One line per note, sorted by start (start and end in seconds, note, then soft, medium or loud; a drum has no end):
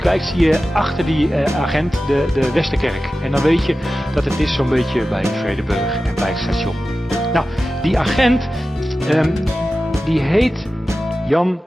0.03 0.27 F1 loud
0.03 0.28 F3 medium
0.03 0.28 G3 medium
0.03 0.28 C4 loud
0.03 0.28 F4 loud
0.03 0.26 A4 loud
0.03 kick loud
0.03 open hi-hat medium
0.27 0.51 F1 loud
0.27 0.52 C4 soft
0.27 0.52 F4 soft
0.27 0.52 A4 medium
0.27 open hi-hat medium
0.40 kick loud
0.51 0.75 A1 medium
0.51 0.99 F3 medium
0.51 0.98 G3 medium
0.51 0.98 C4 medium
0.51 0.99 F4 medium
0.51 1.00 A4 loud
0.51 snare loud
0.51 open hi-hat medium
0.63 kick loud
0.75 0.98 F1 loud
0.75 open hi-hat medium
0.88 snare soft
0.98 1.22 F1 medium
0.98 1.22 G3 medium
0.98 1.23 C4 medium
0.98 1.22 F4 medium
0.98 1.21 A4 medium
0.98 open hi-hat medium
1.22 1.45 D2 medium
1.22 1.45 C4 soft
1.22 1.46 F4 medium
1.22 1.46 A4 medium
1.22 open hi-hat medium
1.46 1.69 D2 medium
1.46 1.70 F3 medium
1.46 1.70 G3 medium
1.46 1.70 C4 medium
1.46 1.69 F4 medium
1.46 1.67 A4 loud
1.46 snare loud
1.46 open hi-hat medium
1.69 1.93 F#1 medium
1.69 1.94 C4 soft
1.69 1.94 F4 medium
1.69 1.93 A4 medium
1.69 open hi-hat medium
1.93 2.15 G1 medium
1.93 2.17 G3 medium
1.93 2.17 D4 medium
1.93 2.17 G4 medium
1.93 2.16 B4 medium
1.93 kick loud
1.93 crash loud
2.17 2.40 G1 medium
2.17 2.41 D4 soft
2.17 2.41 G4 soft
2.17 2.41 B4 medium
2.17 open hi-hat medium
2.29 kick medium
2.41 2.63 G1 medium
2.41 2.87 G3 medium
2.41 2.88 D4 medium
2.41 2.89 G4 medium
2.41 2.89 B4 medium
2.41 snare loud
2.41 open hi-hat medium
2.65 2.87 G1 medium
2.65 open hi-hat medium
2.76 kick medium
2.76 snare soft
2.87 3.10 E1 medium
2.87 3.11 G3 medium
2.87 3.12 D4 medium
2.87 3.12 G4 medium
2.87 3.11 B4 medium
2.87 open hi-hat medium
3.12 3.34 G1 loud
3.12 3.34 D4 soft
3.12 3.35 G4 medium
3.12 3.35 B4 medium
3.12 open hi-hat medium
3.35 3.57 B1 medium
3.35 3.58 G3 medium
3.35 3.59 D4 medium
3.35 3.59 G4 loud
3.35 3.59 B4 medium
3.35 snare loud
3.35 open hi-hat medium
3.59 3.81 C2 medium
3.59 3.83 D4 soft
3.59 3.83 E4 soft
3.59 3.83 C5 medium
3.59 kick loud
3.59 open hi-hat medium
3.63 3.83 G3 soft
3.82 4.04 C2 loud
3.82 4.06 C3 medium
3.82 4.07 E3 medium
3.82 4.07 G3 loud
3.82 4.07 D4 loud
3.82 4.07 E4 loud
3.82 4.06 C5 loud
3.82 open hi-hat medium
4.06 4.28 C2 medium
4.06 4.29 D4 medium
4.06 4.29 E4 medium
4.06 4.30 C5 medium
4.06 open hi-hat medium
4.10 4.28 G3 medium
4.18 kick medium
4.29 4.51 E2 medium
4.29 4.76 C3 medium
4.29 4.76 E3 medium
4.29 4.75 G3 medium
4.29 4.77 D4 loud
4.29 4.77 E4 medium
4.29 4.77 C5 medium
4.29 snare loud
4.29 open hi-hat medium
4.41 kick medium
4.53 4.75 C2 loud
4.53 open hi-hat medium
4.66 snare soft
4.76 4.98 C2 loud
4.76 5.00 G3 medium
4.76 5.00 D4 medium
4.76 5.00 E4 medium
4.76 4.98 C5 medium
4.76 open hi-hat medium
4.99 5.21 A1 medium
4.99 5.24 D4 soft
4.99 5.24 E4 medium
4.99 5.23 C5 medium
4.99 open hi-hat medium
5.03 5.23 G3 soft
5.23 5.45 A2 loud
5.23 5.47 C3 medium
5.23 5.47 E3 medium
5.23 5.47 G3 medium
5.23 5.48 D4 medium
5.23 5.48 E4 loud
5.23 5.46 C5 medium
5.23 snare loud
5.23 open hi-hat medium
5.47 5.69 C2 medium
5.47 5.72 G3 soft
5.47 5.71 D4 soft
5.47 5.71 E4 medium
5.47 5.71 C5 medium
5.47 open hi-hat medium
5.70 5.93 A#1 loud
5.70 5.94 A#2 medium
5.70 5.94 F3 loud
5.70 5.95 A#3 medium
5.70 5.95 D4 medium
5.70 5.94 F4 medium
5.70 5.93 A#4 loud
5.70 kick loud
5.70 open hi-hat medium
5.94 6.16 A#1 loud
5.94 6.16 A#3 medium
5.94 6.17 D4 soft
5.94 6.17 F4 medium
5.94 6.17 A#4 medium
5.94 open hi-hat medium
6.05 kick medium
6.17 6.40 A#1 loud
6.17 6.64 A#2 medium
6.17 6.64 F3 medium
6.17 6.61 A#3 loud
6.17 6.63 D4 loud
6.17 6.64 F4 loud
6.17 6.64 A#4 medium
6.17 snare loud
6.17 open hi-hat medium
6.41 6.63 A#1 medium
6.41 open hi-hat medium
6.52 kick medium
6.62 6.86 G1 medium
6.62 6.87 A#3 medium
6.62 6.86 D4 medium
6.62 6.85 F4 medium
6.62 6.84 A#4 medium
6.62 open hi-hat medium
6.85 7.11 A#1 loud
6.85 7.08 A#3 soft
6.85 7.10 D4 medium
6.85 7.09 F4 medium
6.85 7.09 A#4 medium
6.85 open hi-hat medium
7.09 7.34 A#1 medium
7.09 7.34 A#2 medium
7.09 7.34 F3 medium
7.09 7.34 A#3 loud
7.09 7.35 D4 medium
7.09 7.33 F4 medium
7.09 7.32 A#4 loud
7.09 snare loud
7.09 open hi-hat medium
7.33 7.58 E1 medium
7.33 7.58 A#3 soft
7.33 7.59 D4 soft
7.33 7.58 F4 medium
7.33 7.58 A#4 medium
7.33 open hi-hat medium
7.57 7.81 F1 medium
7.57 7.81 F3 medium
7.57 7.82 G3 medium
7.57 7.83 C4 loud
7.57 7.83 F4 loud
7.57 7.81 A4 loud
7.57 kick loud
7.57 open hi-hat medium
7.82 8.05 F1 loud
7.82 8.06 C4 soft
7.82 8.06 F4 soft
7.82 8.06 A4 medium
7.82 open hi-hat medium
7.94 kick loud
8.05 8.28 A1 medium
8.05 8.53 F3 medium
8.05 8.52 G3 medium
8.05 8.53 C4 loud
8.05 8.54 F4 medium
8.05 8.54 A4 loud
8.05 snare loud
8.05 open hi-hat medium
8.17 kick medium
8.30 8.52 F1 loud
8.30 open hi-hat medium
8.53 8.76 D2 medium
8.53 8.77 A3 medium
8.53 8.77 D4 medium
8.53 8.76 F#4 medium
8.53 open hi-hat medium
8.57 8.74 A4 medium
8.76 8.99 C2 medium
8.76 9.00 D4 soft
8.76 9.00 F#4 medium
8.76 9.00 A4 medium
8.76 open hi-hat medium
9.00 9.22 C3 medium
9.00 9.24 D3 medium
9.00 9.24 A3 loud
9.00 9.24 D4 medium
9.00 9.23 F#4 medium
9.00 9.21 A4 loud
9.00 snare medium
9.12 high tom medium
9.22 9.45 D2 medium
9.22 9.47 D4 medium
9.22 9.48 F#4 medium
9.22 9.47 A4 medium
9.22 mid tom medium
9.36 floor tom loud
9.46 9.68 A1 loud
9.46 9.94 A2 medium
9.46 9.94 E3 medium
9.46 9.93 A3 medium
9.46 9.93 C#4 medium
9.46 9.94 E4 medium
9.46 9.96 A4 loud
9.46 kick loud
9.46 crash loud
9.71 9.92 A1 medium
9.71 closed hi-hat medium
9.93 10.15 A1 medium
9.93 10.17 A3 medium
9.93 10.18 C#4 medium
9.93 10.16 E4 medium
9.93 10.15 A4 medium
9.93 kick loud
9.93 snare loud
9.93 closed hi-hat medium
10.16 10.39 A1 medium
10.16 10.87 C#4 soft
10.16 10.89 E4 medium
10.16 10.91 A4 medium
10.16 closed hi-hat medium
10.20 10.86 A3 soft
10.41 10.62 A1 medium
10.41 kick loud
10.41 closed hi-hat medium
10.65 10.86 A1 medium
10.65 closed hi-hat medium
10.87 11.30 A1 medium
10.87 11.11 A3 medium
10.87 11.12 C#4 medium
10.87 11.11 E4 medium
10.87 kick loud
10.87 snare loud
10.87 closed hi-hat loud
10.91 11.10 A4 medium
11.11 11.30 A3 soft
11.11 11.30 C#4 soft
11.11 11.30 E4 soft
11.11 11.30 A4 medium
11.11 closed hi-hat medium